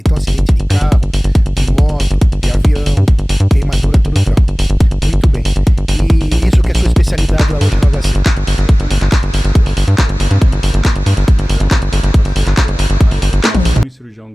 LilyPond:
<<
  \new Staff \with { instrumentName = "Analog synth bass" } { \clef bass \time 4/4 \key g \minor \tempo 4 = 139 r16 g,,16 g,,16 g,,16 r16 g,,16 g,16 g,,16 r16 g,,16 g,,16 g,,16 r16 g,,16 g,,16 g,,16 | r16 g,,16 g,,16 g,,16 r16 g,,16 g,,16 g,,16 r16 g,,16 g,,16 g,16 r16 g,,16 g,,16 g,16 | r16 g,,16 g,,16 g,,16 r16 g,,16 g,16 g,,16 r16 g,,16 g,,16 g,,16 r16 g,,16 g,,16 g,,16 | r16 g,,16 g,,16 g,,16 r16 g,,16 g,,16 g,,16 r16 g,,16 bes,,16 bes,,16 r16 bes,,16 bes,,16 bes,,16 |
r16 g,,16 g,,16 g,,16 r16 g,,16 g,16 g,,16 r16 g,,16 g,,16 g,,16 r16 g,,16 g,,16 g,,16 | r16 g,,16 g,,16 g,,16 r16 g,,16 g,,16 g,,16 r16 g,,16 g,,16 g,16 r16 g,,16 g,,16 g,16 | r16 g,,16 g,,16 g,,16 r16 g,,16 g,16 g,,16 r16 g,,16 g,,16 g,,16 r16 g,,16 g,,16 g,,16 | r16 g,,16 g,,16 g,,16 r16 g,,16 g,,16 g,,16 r16 g,,16 g,,16 g,,16 r16 bes,,16 bes,,16 bes,,16 | }
  \new DrumStaff \with { instrumentName = "Drums" } \drummode { \time 4/4 <hh bd>16 hh16 hho16 hh16 <hh bd>16 hh16 hho16 hh16 <hh bd>16 hh16 hho16 hh16 <hh bd>16 hh16 hho16 hh16 | <hh bd>16 hh16 hho16 hh16 <hh bd>16 hh16 hho16 hh16 <hh bd>16 hho16 hho16 hh16 <hh bd>16 hh16 hho16 hh16 | <hh bd>16 hh16 hho16 hh16 <hh bd>16 hh16 hho16 hh16 <hh bd>16 hh16 hho16 hh16 <hh bd>16 hh16 hho16 hh16 | <hh bd>16 hh16 hho16 hh16 <hh bd>16 hh16 hho16 hh16 <hh bd>16 hho16 hho16 hh16 <hh bd>16 hh16 hho16 hh16 |
<hh bd>16 hh16 hho16 hh16 <hc hh bd>16 hh16 hho16 hh16 <hh bd>16 hh16 hho16 hh16 <hc hh bd>16 hh16 hho16 hh16 | <hh bd>16 hh16 hho16 <hc hh>16 <hc hh bd>16 hh16 hho16 hh16 <hh bd>16 hho16 hho16 hh16 <hc hh bd>16 hh16 hho16 hh16 | <hh bd>16 hh16 hho16 hh16 <hc hh bd>16 hh16 hho16 hh16 <hh bd>16 hh16 hho16 hh16 <hc hh bd>16 hh16 hho16 hh16 | <hh bd>16 hh16 hho16 <hc hh>16 <hc hh bd>16 hh16 hho16 hh16 <hh bd>16 hho16 hho16 hh16 <hc hh sn>16 <hh tommh>16 hho16 <hh toml>16 | }
>>